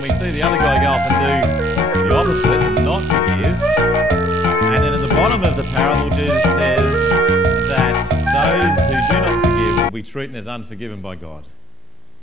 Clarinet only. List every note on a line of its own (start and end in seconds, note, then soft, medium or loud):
0.60 0.95 G#5 loud
0.93 1.08 F5 medium
1.09 1.28 G#5 medium
1.27 1.45 F5 medium
1.44 1.61 C#5 medium
1.60 1.76 A#4 medium
1.76 1.94 C#5 medium
1.93 2.11 A#4 medium
2.09 2.28 G#4 loud
2.27 3.24 F#4 loud
3.61 3.79 D#5 loud
3.77 3.93 A#4 loud
3.94 4.12 D#5 medium
4.11 4.26 A4 medium
4.27 5.24 A4 loud
6.28 6.46 D#5 loud
6.45 6.60 A#4 medium
6.60 6.78 D#5 loud
6.76 6.95 G#4 loud
6.93 7.91 A#4 loud
8.27 8.44 G#5 loud
8.43 8.59 C#5 loud
8.59 8.76 G#5 medium
8.77 8.93 C#5 medium
8.93 9.12 G#5 medium
9.11 9.28 C#5 medium
9.27 9.89 F4 loud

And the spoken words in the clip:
we see the other guy go off and do the opposite and not forgive. And then at the bottom of the parable, Jesus says that those who do not forgive will be treated as unforgiven by God.